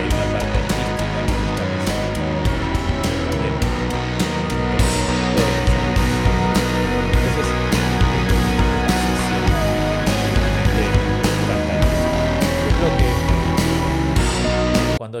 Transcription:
Already playing: B3 F#5 D#6
0.09 G#1 G#2 D#3 F#3 G#3 B3 D#4 B4 D#5 G#5, kick, ride
0.38 G#1 D#3 F#3 G#3 B3 D#4 B4 C#5, ride
0.55 kick
0.68 G#1 G#2 D#3 F#3 G#3 B3 D#4 B4 D#5, snare, ride, tambourine
0.98 G#1 D#3 F#3 G#3 B3 D#4 B4, ride
1.27 G#1 G#2 D#3 F#3 G#3 B3 D#4 B4, kick, ride
1.31 B4
1.56 F#2 D#3 F#3 G#3 B3 D#4 B4, ride
1.62 C#5
1.86 G#1 G#2 D#3 F#3 G#3 B3 D#4 B4, snare, ride, tambourine
1.90 D#5
2.14 D#2 D#3 F#3 G#3 B3 D#4 B4, ride
2.20 C#5
2.44 E1 E2 B2 E3 G3 C#4 E4 B4 C#5 G5 B5 E6, kick, ride
2.73 B2 E3 C#4 E4 B4, kick, ride
2.89 kick
3.01 E1 E2 B2 E3 G3 C#4 E4, snare, ride, tambourine
3.06 B4
3.32 C#2 B2 E3 C#4 E4 A#4 B4, ride
3.61 B1 B2 D#3 F#3 B3 D#4 A#4 B4 F#5 A#5 D#6, kick, ride
3.89 B1 F#3 B3 D#4 A#4, ride
3.94 F#3
4.20 D#2 B2 F#3 B3 D#4 A#4, snare, ride, tambourine
4.49 B1 F#3 B3 D#4 A#4, ride
4.78 B1 B2 D#3 F#3 B3 D#4 A#4 C#5 F#5 A#5, kick, crash
4.82 B3 D#6
5.08 B1
5.36 B1 B2 F#3 B3, snare, open hi-hat, tambourine
5.66 B1 F#3 B3, kick
5.94 B1 B2 F#3 B3 B4, kick, open hi-hat
6.25 B2 D#3 F#3 B3 D#4 A#4, kick
6.54 B1 B2 D#3 F#3 B3 D#4 A#4, snare, open hi-hat, tambourine
6.84 F#1
7.11 B1 B2 D#3 F#3 B3 D#4 A#4 B4 G#5, kick, open hi-hat
7.24 A#4
7.43 B1
7.71 B1 B2 F#3 B3, snare, open hi-hat, tambourine
7.99 B1 F#3 B3, kick
8.29 B1 B2 F#3 B3, kick, open hi-hat
8.59 B2 D#3 F#3 B3 D#4 A#4, kick
8.86 B1 B2 D#3 F#3 B3 F#5, snare, open hi-hat, tambourine
8.90 F#3 B3 D#4 A#4
9.19 B1
9.45 G#1 G#2 D#3 F#3 G#3 B3 D#4 B4 D#5 G#5, kick, open hi-hat
9.77 G#1
10.05 G#1 G#2 D#3 G#3 C#5, snare, open hi-hat, tambourine
10.35 G#1 D#3 G#3, kick
10.63 G#1 G#2 D#3 G#3 B4, kick, open hi-hat
10.93 G#2 D#3 F#3 B3 D#4 B4, kick
11.22 G#1 G#2 D#3 F#3 G#3 B3 D#4 B4, snare, open hi-hat, tambourine
11.52 D#2 D#5
11.80 E1 E2 B2 E3 G3 C#4 E4 B4 C#5 G5 B5, kick, open hi-hat
11.85 E3
12.12 E1
12.40 E1 E2 B2 E3 C#5, snare, open hi-hat, tambourine
12.69 E1 B2 E3 B4, kick
12.98 E1 E2 B2 E3, kick, open hi-hat
13.28 E3 G3 C#4 E4 B4, kick
13.57 E1 E2 B2 E3 G3 C#4 E4, snare, open hi-hat, tambourine
13.61 B4
13.73 snare
13.88 C#2
14.15 B1 B2 D#3 F#3 B3 D#4 A#4 F#5 A#5 D#6, kick, crash
14.44 B1 D#5
14.73 B1 B2 F#3 B3, snare, open hi-hat, tambourine

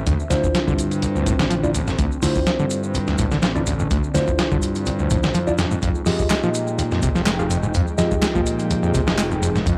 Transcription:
Already playing: D3 C4 E5
0.07 D2, kick, closed hi-hat, shaker
0.20 shaker
0.30 D2 D4 E4 F4 C5, snare, closed hi-hat, shaker
0.44 E2, kick, shaker
0.55 F3, snare, closed hi-hat, shaker
0.68 G2 D3, kick, shaker
0.79 closed hi-hat, shaker
0.91 closed hi-hat, shaker
1.02 C2, closed hi-hat, shaker
1.16 D2, shaker
1.26 A2, kick, closed hi-hat, shaker
1.39 A1 D3, snare, shaker
1.50 F3, closed hi-hat, shaker
1.63 D2 D4 E4 F4 D5, shaker
1.75 D2, closed hi-hat, shaker
1.87 F2, snare, shaker
1.99 D2 D4, kick, closed hi-hat, shaker
2.12 shaker
2.22 D2 D4 E4 F4 C5, snare, open hi-hat, shaker
2.35 E2, kick, shaker
2.46 F3, snare, closed hi-hat, shaker
2.59 G2 D3, shaker
2.70 closed hi-hat, shaker
2.84 shaker
2.94 C2, closed hi-hat, shaker
3.07 D2, snare, shaker
3.18 A2, kick, closed hi-hat, shaker
3.31 A1 D3, snare, shaker
3.42 F3, snare, closed hi-hat, shaker
3.55 D2 D4 E4 F4 D5, shaker
3.66 D2, closed hi-hat, shaker
3.79 F2, shaker
3.91 D2, kick, closed hi-hat, shaker
4.04 shaker
4.14 D2 D4 E4 F4 C5, snare, closed hi-hat, shaker
4.28 E2, kick, shaker
4.39 F3, snare, closed hi-hat, shaker
4.52 G2 D3, kick, shaker
4.62 closed hi-hat, shaker
4.75 closed hi-hat, shaker
4.86 C2, closed hi-hat, shaker
4.99 D2, shaker
5.10 F2 A2, kick, closed hi-hat, shaker
5.23 A1 D3, snare, shaker
5.34 F2 F3, closed hi-hat, shaker
5.47 D2 D4 E4 F4 D5, shaker
5.58 F2 F3 G#3 D#4 G5, snare, closed hi-hat, shaker
5.71 G#2, shaker
5.82 F2, kick, closed hi-hat, shaker
5.95 shaker
6.06 F2 F4 G4 G#4 D#5, snare, open hi-hat, shaker
6.19 G2, kick, shaker
6.30 G#3, snare, clap, closed hi-hat, shaker
6.43 A#2 F3, shaker
6.54 closed hi-hat, shaker
6.67 shaker
6.78 D#2, closed hi-hat, shaker
6.91 F2, snare, shaker
7.02 C3, kick, closed hi-hat, shaker
7.15 F1 F3, snare, shaker
7.26 G#3, snare, clap, closed hi-hat, shaker
7.39 F2 F4 G4 G#4 F5, shaker
7.50 F2, closed hi-hat, shaker
7.63 G#2, shaker
7.74 F2, kick, closed hi-hat, shaker
7.87 shaker
7.98 F2 F4 G4 G#4 D#5, snare, closed hi-hat, shaker
8.11 G2, kick, shaker
8.22 G#3, snare, clap, closed hi-hat, shaker
8.35 A#2 F3, kick, shaker
8.46 closed hi-hat, shaker
8.59 closed hi-hat, shaker
8.70 D#2, closed hi-hat, shaker
8.83 F2, shaker
8.94 C3, kick, closed hi-hat, shaker
9.07 F1 F3, snare, shaker
9.18 G#3, clap, closed hi-hat, shaker
9.31 F2, shaker
9.42 F2, closed hi-hat, shaker
9.55 G#2, snare, shaker
9.66 F2, kick, closed hi-hat, shaker

